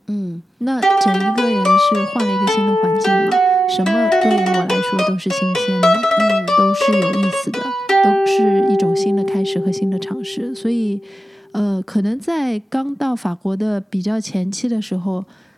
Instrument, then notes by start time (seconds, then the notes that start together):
mandolin
0.82 G4
0.90 G4
0.97 G4
1.07 G4
1.14 G4
1.20 G4
1.38 B4
1.65 D5
1.95 C#5
2.20 B4
2.47 A4
3.04 G4
3.32 F#4
3.86 E4
4.12 F#4
4.21 F#4
4.31 F#4
4.38 F#4
4.46 F#4
4.54 F#4
4.70 B4
4.99 D#5
5.30 C#5
5.55 B4
5.83 E5
5.94 E5
6.03 E5
6.11 E5
6.20 E5
6.29 E5
6.48 D5
6.81 C#5
6.93 C#5
7.02 C#5
7.13 C#5
7.23 C#5
7.32 C#5
7.54 B4
7.89 G4